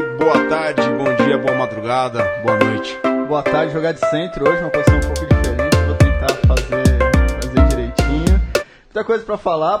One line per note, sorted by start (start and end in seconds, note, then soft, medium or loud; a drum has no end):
0.21 0.29 A#4 medium
0.34 0.53 A#3 medium
0.34 0.54 D4 medium
0.34 0.54 G4 medium
0.34 0.54 A#4 loud
0.34 0.44 C5 loud
0.77 0.96 A#3 medium
0.77 0.96 D4 medium
0.77 0.96 G4 medium
0.77 0.96 A#4 medium
0.77 0.86 D5 medium
1.06 1.14 D5 medium
1.19 1.38 A#3 medium
1.19 1.38 D4 medium
1.19 1.39 G4 medium
1.19 1.39 A#4 medium
1.19 1.29 C5 medium
1.48 1.88 D5 loud
2.19 2.27 D5 medium
2.48 2.56 C5 medium
2.61 2.80 C4 loud
2.61 2.80 E4 medium
2.61 2.80 G4 medium
2.61 2.78 C5 loud
2.61 2.80 C5 loud
3.04 3.22 C4 medium
3.04 3.22 E4 medium
3.04 3.22 G4 medium
3.04 3.22 C5 medium
3.04 3.12 E5 medium
3.46 3.65 C4 medium
3.46 3.65 E4 medium
3.46 3.65 G4 medium
3.46 3.65 C5 medium
3.46 3.55 D5 medium
4.03 4.12 E5 medium
4.46 4.54 C5 medium
4.74 4.82 D5 medium
4.87 5.22 D2 medium
4.87 5.06 A3 loud
4.87 5.06 D4 medium
4.87 5.07 F4 medium
4.87 5.07 A4 loud
4.87 4.96 C5 loud
4.87 kick loud
4.87 closed hi-hat medium
5.02 closed hi-hat soft
5.16 closed hi-hat medium
5.30 5.64 D2 medium
5.30 5.48 A3 medium
5.30 5.49 D4 medium
5.30 5.49 F4 medium
5.30 5.49 A4 medium
5.30 5.39 D5 medium
5.30 kick medium
5.44 closed hi-hat medium
5.59 5.67 D5 medium
5.72 5.95 E2 medium
5.72 5.91 A3 medium
5.72 5.91 D4 medium
5.72 5.91 F4 medium
5.72 5.91 A4 medium
5.72 5.81 C5 medium
5.72 snare loud
5.72 closed hi-hat medium
6.00 6.23 D2 loud
6.00 6.41 D5 loud
6.00 kick medium
6.00 closed hi-hat medium
6.29 snare loud
6.29 closed hi-hat medium
6.44 kick loud
6.57 snare medium
6.57 closed hi-hat medium
6.72 6.80 D5 medium
6.85 7.08 C2 medium
6.85 closed hi-hat medium
7.00 7.09 C5 medium
7.13 7.49 A#1 loud
7.13 7.33 C4 medium
7.13 7.33 D4 medium
7.13 7.33 F4 medium
7.13 7.33 A#4 loud
7.13 7.31 D5 loud
7.13 kick loud
7.13 closed hi-hat medium
7.29 closed hi-hat soft
7.42 closed hi-hat medium
7.57 7.90 A#1 medium
7.57 7.75 C4 medium
7.57 7.75 D4 medium
7.57 7.75 F4 medium
7.57 7.75 A#4 medium
7.57 7.65 E5 medium
7.57 kick medium
7.70 closed hi-hat medium
7.98 8.21 A1 loud
7.98 8.18 C4 medium
7.98 8.18 D4 medium
7.98 8.18 F4 medium
7.98 8.18 A#4 medium
7.98 8.08 F5 medium
7.98 snare loud
7.98 closed hi-hat medium
8.27 8.50 A#1 loud
8.27 kick medium
8.27 closed hi-hat medium
8.55 8.64 D5 medium
8.55 snare loud
8.55 closed hi-hat medium